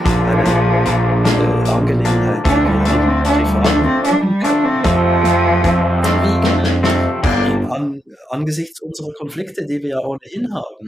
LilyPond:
<<
  \new Staff \with { instrumentName = "Cello" } { \time 6/8 \key g \minor \tempo 4. = 50 f2~ f8 r8 | d'16 g16 d'16 c'16 d'16 g16 d'16 c'16 d'16 g16 d'16 c'16 | f2 r4 | r2. | }
  \new Staff \with { instrumentName = "Clean electric guitar" } { \clef bass \time 6/8 \key g \minor <d f bes d'>8 <d f bes d'>8 <d f bes d'>8 <d f bes d'>8 r8 <d f bes d'>8 | <d f a d'>8 <d f a d'>8 <d f a d'>8 <d f a d'>8 r8 <d f a d'>8 | <c f a c'>8 <c f a c'>8 <c f a c'>8 <c f a c'>8 r8 <c f a c'>8 | <g, d g bes d'>8 r2 r8 | }
  \new Staff \with { instrumentName = "Picked electric bass" } { \clef bass \time 6/8 \key g \minor bes,,8 bes,,8 bes,,2 | d,2 r4 | f,8 f,8 f,2 | g,,8 r2 r8 | }
  \new DrumStaff \with { instrumentName = "Drums" } \drummode { \time 6/8 <hh bd>8 hh8 hh8 <hh sn>8 hh8 hh8 | <hh bd>8 hh8 hh8 <hh sn>8 hh8 hh8 | <hh bd>8 hh8 <hh bd>8 sn8 sn16 sn16 sn8 | <cymc bd>4. r4. | }
>>